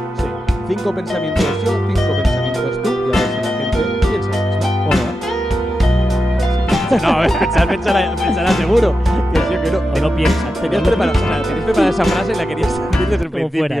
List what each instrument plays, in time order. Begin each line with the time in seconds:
Already playing: upright bass B2, saxophone section G3 B3 F4, tonewheel organ A3 F4 G4 B4, upright piano B3 F4 A4, electric slide guitar B4
0.18 upright piano B3 F4 A4, kick, closed hi-hat
0.47 upright bass A2, upright piano B3 F4 A4, kick, closed hi-hat
0.76 upright piano B3 F4 B4, closed hi-hat
1.06 upright piano B3 F4 A4, electric slide guitar D#5, closed hi-hat
1.35 upright bass G2, clean electric guitar G3 B3 F4 A4, upright piano B3 F4 A4, electric slide guitar A#4, snare, closed hi-hat
1.65 upright piano B3 F4 A4, closed hi-hat
1.69 electric slide guitar G4
1.95 upright piano B3 F4 G4, electric slide guitar D#5, kick, closed hi-hat
2.23 upright bass B2, tonewheel organ G3 B3 F4 G4, upright piano B3 F4 A4, electric slide guitar D#5, kick, closed hi-hat
2.54 upright piano B3 F4 A4, electric slide guitar A#4, closed hi-hat
2.83 upright piano B3 F4 G4, electric slide guitar G4, closed hi-hat
3.12 upright bass A2, clean electric guitar G3 B3 F4 A4, upright piano B3 F4 A4, snare, closed hi-hat
3.16 electric slide guitar D#5
3.43 upright piano B3 F4 A4, electric slide guitar D#5, closed hi-hat
3.72 upright piano B3 F4 A4, electric slide guitar A#4, kick, closed hi-hat
4.02 upright bass G2, upright piano B3 F4 A4, electric slide guitar G4, kick, closed hi-hat
4.31 upright piano B3 F4 A4, electric slide guitar D#5, closed hi-hat
4.61 upright piano B3 F4 A4, electric slide guitar G5, closed hi-hat
4.90 upright bass D2, clean electric guitar G3 B3 F4 A4, upright piano B3 F4 A4, snare, closed hi-hat
5.21 upright piano B3 F4 A4, electric slide guitar A#4, closed hi-hat
5.50 upright piano B3 F4 A4, kick, closed hi-hat
5.80 upright bass B1, tonewheel organ A3 F4 G4 B4, upright piano B3 F4 A4, electric slide guitar D#5, kick, closed hi-hat
6.10 upright piano B3 F4 A4, closed hi-hat
6.38 upright piano B3 F4 B4, closed hi-hat
6.43 electric slide guitar F5
6.68 upright bass A1, clean electric guitar G3 B3 F4 A4, upright piano B3 F4 A4, snare, closed hi-hat
6.73 electric slide guitar G5
6.98 upright piano B3 F4 A4, closed hi-hat
7.28 upright piano B3 F4 A4, electric slide guitar A#5, kick, closed hi-hat
7.57 upright bass D2, upright piano B3 F4 A4, kick, closed hi-hat
7.87 upright piano B3 F4 A4, electric slide guitar G5, closed hi-hat
8.16 upright piano B3 F4 A4, closed hi-hat
8.20 electric slide guitar G5
8.46 upright bass B1, clean electric guitar G3 B3 F4 A4, upright piano B3 F4 A4, snare, closed hi-hat
8.76 upright piano B3 F4 A4, closed hi-hat
9.06 upright piano B3 F4 A4, kick, closed hi-hat
9.35 upright bass C2, clean electric guitar C3 A#3 D4 E4, tonewheel organ A#3 D4 E4 C5, saxophone section A#3 D4 E4, upright piano D4 E4 A#4, kick, closed hi-hat
9.39 electric slide guitar D5
9.65 upright piano D4 E4 C5, closed hi-hat
9.95 upright piano D4 E4 A#4, closed hi-hat
10.25 upright bass D2, clean electric guitar C3 A#3 D4 E4, upright piano D4 E4 A#4, snare, closed hi-hat
10.55 upright piano D4 E4 A#4, closed hi-hat
10.73 electric slide guitar C5
10.85 upright piano D4 E4 A#4, kick, closed hi-hat
11.03 electric slide guitar A4
11.13 upright bass G1, clean electric guitar G3 B3 F4, saxophone section A3 B3 F4, tonewheel organ A3 F4 G4 B4, upright piano B3 F4 A4, kick, snare, closed hi-hat
11.18 clean electric guitar A4
11.32 electric slide guitar A4
11.44 upright piano B3 F4 B4, closed hi-hat
11.73 upright piano B3 F4 B4, electric slide guitar G4, closed hi-hat
12.03 upright bass A1, clean electric guitar G3 B3 F4 A4, upright piano B3 F4 B4, snare, closed hi-hat
12.33 upright piano B3 F4 A4, closed hi-hat
12.61 tonewheel organ A3 B3, upright piano B3 F4 A4, kick, closed hi-hat
12.67 tonewheel organ C4 D4
12.73 tonewheel organ E4 F4
12.78 tonewheel organ G4 A4
12.84 tonewheel organ B4 C5
12.89 upright piano E3 A#3, tonewheel organ A#3 D4 E4 C5 D5
12.93 upright bass C2, clean electric guitar C3 A#3 D4 E4, upright piano D4, kick, ride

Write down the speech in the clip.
Sí. Cinco pensamientos yo, cinco pensamientos tú y a ver si la gente piensa lo mismo. ¿O no? Bueno, a ver si piensa. No, a ver, pensar, pensará, pensará seguro. Que sí o que no. O no piensan. Tenías, igual no preparado, piensan. o sea, tenías preparada esa frase y la querías decir desde el Como principio, fuera,